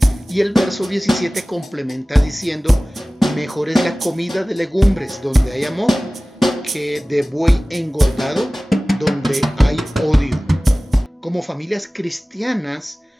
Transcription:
0.02 kick, closed hi-hat, shaker
0.28 closed hi-hat, shaker
0.56 snare, closed hi-hat
0.82 snare, closed hi-hat, shaker
1.09 snare, closed hi-hat
1.35 closed hi-hat, shaker
1.62 closed hi-hat
1.89 closed hi-hat
2.15 kick, closed hi-hat, shaker
2.42 closed hi-hat, shaker
2.68 kick, closed hi-hat, shaker
2.96 snare, closed hi-hat, shaker
3.22 snare, closed hi-hat
3.48 closed hi-hat, shaker
3.75 snare, closed hi-hat
4.01 closed hi-hat, shaker
4.29 snare, closed hi-hat
4.56 closed hi-hat
4.82 kick, closed hi-hat, shaker
5.08 snare, closed hi-hat, shaker
5.34 kick, closed hi-hat, shaker
5.62 snare, closed hi-hat, shaker
5.88 snare, closed hi-hat
6.15 closed hi-hat, shaker
6.42 snare, closed hi-hat
6.68 closed hi-hat, shaker
6.95 closed hi-hat
7.21 closed hi-hat
7.48 kick, closed hi-hat, shaker
7.74 closed hi-hat, shaker
8.00 kick, snare, shaker
8.18 snare
8.36 snare
8.54 snare
8.72 high tom
8.89 high tom
9.07 high tom
9.25 mid tom
9.34 shaker
9.42 mid tom
9.60 kick, mid tom
9.78 mid tom
9.86 shaker
9.96 mid tom
10.14 kick, floor tom
10.32 floor tom
10.49 floor tom
10.66 kick, closed hi-hat, shaker
10.92 kick, closed hi-hat, shaker

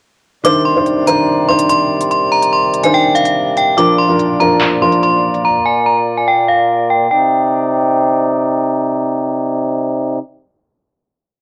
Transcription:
0.44 C3 D#3 G3 D4 C5 D5 D6, closed hi-hat
0.65 C6
0.75 D#3 D4 C5
0.86 closed hi-hat
1.06 D#3 D4 C5 A#5, closed hi-hat
1.48 D#3 D4 C5 C6
1.59 closed hi-hat
1.70 C6, closed hi-hat
2.01 closed hi-hat
2.11 C6, closed hi-hat
2.32 A#5
2.43 closed hi-hat
2.53 C6
2.74 closed hi-hat
2.83 D#3 D4 C5 G#5, closed hi-hat
2.94 G5
3.15 F5, closed hi-hat
3.25 closed hi-hat
3.57 G5, closed hi-hat
3.77 A#2 F3 A#3 D4 F4 A#4 D6, closed hi-hat
3.98 C6
4.08 F3 D4 A#4
4.19 closed hi-hat
4.40 F3 D4 A#4 A#5, closed hi-hat
4.61 clap
4.81 F3 D4 A#4 C6
4.92 closed hi-hat
5.03 C6, closed hi-hat
5.34 closed hi-hat
5.45 A#5
5.66 G#5
5.86 A#5
6.18 G#5
6.28 G5
6.48 F5
6.90 G5
7.11 C3 C4 D#4 D5 G5

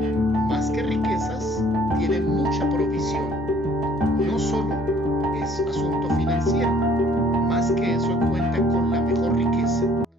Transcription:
Already playing: D2 A4 F#5
0.16 A2
0.34 A5
0.51 D4 F#5
0.69 A4
0.87 A2
1.04 A5
1.21 F#5
1.41 A4
1.57 A2
1.74 A5
1.90 D2 G5
2.09 G4
2.27 D3
2.45 A#5
2.62 D4 G5
2.79 G4
2.97 D3
3.14 A#5
3.31 G5
3.48 G4
3.65 D3
3.83 A#5
4.01 D2 G5
4.19 G4
4.36 D3
4.53 A#5
4.71 D4 G5
4.88 G4
5.05 D3
5.24 A#5
5.42 G5
5.59 G4
5.76 D3
5.93 A#5
6.10 D#2 G5
6.27 F5
6.46 A#2 G4
6.64 A#5
6.82 F5
6.99 G4
7.17 A#2
7.34 A#5
7.52 F5
7.69 G4
7.87 A#2
8.04 A#5
8.21 D#2 G5
8.39 F5
8.57 A#2 G4
8.74 A#5
8.92 F5
9.11 G4
9.28 A#2
9.46 A#5
9.64 F5
9.82 G4
10.00 A#2

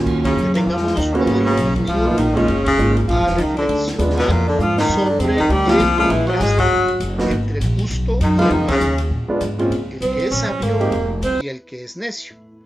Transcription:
Already playing: D#2 F#3 A#3 C#4 F4
0.06 D#2, kick, crash
0.24 C#3 C#4, kick, ride
0.36 F#2, hi-hat pedal
0.54 A#2 A#3, ride
0.66 F2 F3 F4
0.77 snare
0.87 snare
0.96 D#2 D#3 D#4, hi-hat pedal, ride
1.14 C#3 A#3 B3 C#4 F#4, ride
1.26 G#1, ride
1.45 C#3 C#4
1.56 B1, hi-hat pedal, ride
1.75 A#2 A#3, kick, ride
1.87 C#2 F3 F4, ride
1.97 B1
2.05 G#1 A#3 B3 D#4 F4
2.16 A#1 D#3 D#4, hi-hat pedal, ride
2.35 C#3 G#3 A#3 C#4 D#4 F4, kick, ride
2.47 F#1, ride
2.64 C#3 C#4, kick, ride
2.78 G#1 G#3 A#3 D#4 F4, hi-hat pedal
2.95 A#2 A#3, ride
3.08 A#1 F3 F4, ride
3.18 F#1
3.27 F1, snare
3.38 C#2 D#3 D#4, hi-hat pedal, ride
3.57 D3 D4, ride
3.68 D2, ride
3.88 snare, ride
3.98 D#2 G#3 B3 D4 F4, hi-hat pedal, ride
4.10 snare
4.17 B2 B3, snare, ride
4.28 F2 A#2 A#3, ride
4.47 D3 D4
4.59 G#2 F3 F4, hi-hat pedal
4.78 D#3 D#4, snare, ride
4.89 G2
5.06 D4
5.10 D3
5.19 F2 C3 C4, hi-hat pedal, ride
5.29 D#2
5.37 C2 D#3 D#4, ride
5.49 D2 G3 G4, ride
5.68 F3 G3 A#3 C4 F4, snare
5.79 C2, hi-hat pedal, ride
5.97 F3 G#3 A#3 C#4 E4 F4, ride
6.09 A#1 E3 E4, ride
6.27 F#3 F#4
6.39 G#1 G#3 G#4, snare, hi-hat pedal, ride
6.58 F#3 F#4, kick, ride
6.70 G1
6.88 ride
7.00 F#1, hi-hat pedal, ride
7.18 A#3 B3 D#4 F#4, snare, ride
7.30 G#1, ride
7.60 A#1, hi-hat pedal, ride
7.79 ride
7.90 B1, ride
8.20 F#2 D#3 D#4, hi-hat pedal, ride
8.38 F3 G#3 B3 D#4 F4, ride
8.50 F2 D#3 D#4, ride
8.68 C#3 C#4, kick, ride
8.80 D#2, hi-hat pedal
8.98 ride
9.10 A#2
9.28 G#3 B3 D4 F4, muted upright bass stroke
9.41 G#2, hi-hat pedal, ride
9.59 A#2 G#3 C4 C#4 F4, ride
9.70 C#2, ride
10.01 C2 C4, hi-hat pedal, ride
10.20 muted upright bass stroke, ride
10.31 A#1 C#4, ride
10.49 muted upright bass stroke
10.60 G#1 A#3, hi-hat pedal, ride
10.79 G#3 C4 D#4 G4, ride
10.91 F1, ride
11.21 C2 C4, hi-hat pedal, ride

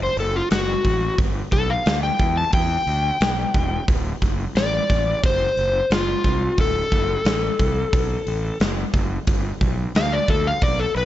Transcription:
0.03 C5
0.17 F#1 A4, open hi-hat
0.36 F4
0.51 F#1 F#4, snare, open hi-hat
0.85 A1, kick, open hi-hat
1.18 G1, kick, open hi-hat
1.52 B1 A4, kick, open hi-hat
1.70 F5
1.86 D2, snare, open hi-hat
2.03 G5
2.19 E2, kick, open hi-hat
2.37 A5
2.53 E2 G5, kick, open hi-hat
2.87 D2, open hi-hat
3.20 B1, snare, open hi-hat
3.54 E1, kick, open hi-hat
3.88 D1, kick, open hi-hat
4.21 F#1, kick, open hi-hat
4.55 A1 D5, snare, open hi-hat
4.90 A1, kick, open hi-hat
5.24 F#1 C5, kick, open hi-hat
5.57 F#1, open hi-hat
5.90 F#1 F4, snare, open hi-hat
6.24 C2, kick, open hi-hat
6.58 D1 A4, kick, open hi-hat
6.92 F#1, kick, open hi-hat
7.25 A1, snare, open hi-hat
7.59 C2, kick, open hi-hat
7.93 B1, kick, open hi-hat
8.27 A1, open hi-hat
8.60 F#1, snare, open hi-hat
8.93 F#1, kick, open hi-hat
9.27 G1, kick, open hi-hat
9.61 B1, kick, open hi-hat
9.95 D2 F5, snare, open hi-hat
10.13 D5
10.28 D2 A4, kick, open hi-hat
10.47 F5
10.62 B1 D5, kick, open hi-hat
10.79 A4
10.95 B1 B4, open hi-hat

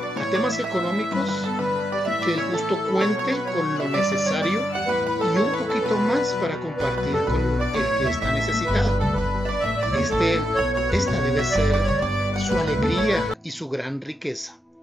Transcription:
Already playing: B2
0.00 D4 D5 D6
0.16 A2 C#5 C#6
0.34 E3 D5
0.47 A3 E5 E6
0.63 E3 E5 E6
0.82 C#4
0.97 E4
1.11 G2 B4 B5
1.29 D3 B4
1.43 B3 A4 A5
1.59 D3 B4 B5
1.78 D4
1.92 G4 D5
1.99 F#6
2.05 A2 E5 E6
2.22 E3 D5
2.37 C#4 C#5 C#6
2.52 E3 A4 A5
2.70 E4
2.86 C#4 B5
3.00 B2 C#5 C#6
3.17 F#3 C#5 C#6
3.32 B3 B4 B5
3.45 F#3 C#5 C#6
3.66 C#4
3.76 E5 E6 F#6
3.82 F#4
3.94 G2 D5 D6
4.12 D3 D5
4.26 B3 C#5
4.41 D3 D5 D6
4.59 D4
4.69 F#5 E6 F#6
4.75 G4 F#5
4.86 A2 B4 B5
5.05 E3 B4 B5
5.20 C#4 A4 A5
5.35 E3 C#5 C#6
5.52 E4 B4 B5
5.67 C#4 A4 A5
5.82 B2 B4
5.86 B4 B5
6.03 F#3
6.17 D4
6.31 F#3
6.51 F#4
6.65 D4
6.77 B1 B2 B4 B5
6.96 F#3 B4 B5
7.12 F#2 D4 A4 A5
7.26 B1 F#3 B4 B5
7.44 F#4
7.59 D4 D5 D6
7.74 A1 A3 C#5 C#6
7.91 E4
8.05 E2 A4 E5
8.20 A1 E4 E5 E6
8.38 A4
8.54 A3
8.65 B4
8.69 G1 G3 B5
8.82 B4
8.86 D4 B4 B5
8.99 D2 G3 A4 A5
9.13 G1 D4 B4
9.17 B4 B5
9.34 G3
9.45 D5 E5
9.50 D4 D6
9.60 A1 E5
9.64 A3 E5 E6
9.77 D5
9.81 E4 D5 D6
9.92 E2 C#5 C#6
9.97 A3 C#5
10.09 A1 A4 A5
10.13 E4
10.31 A3
10.45 E4
10.55 B1 C#5 C#6
10.60 B3
10.73 F#4 C#5 C#6
10.77 C#5
10.89 F#2 B3 B4 B5
10.94 B4
11.06 B1 F#4 C#5 C#6
11.23 B3
11.37 F#4 E5 E6
11.51 G1 G3 D5 D6
11.56 D5
11.70 D4 D5 D6
11.84 D2 B4 C#5 C#6
11.88 C#5
11.98 D4 D5 D6
12.02 G1 D5
12.19 B4
12.33 G3 F#5 F#6
12.49 A1 A3 B4 B5
12.65 E4 B4 B5
12.82 E2 A3 A4 A5
12.96 A1 E4 C#5 C#6
13.13 A3 B4 B5
13.29 E4 A4 A5

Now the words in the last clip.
a temas económicos, que el justo cuente con lo necesario y un poquito más para compartir con el que está necesitado. Este, esta debe ser su alegría y su gran riqueza,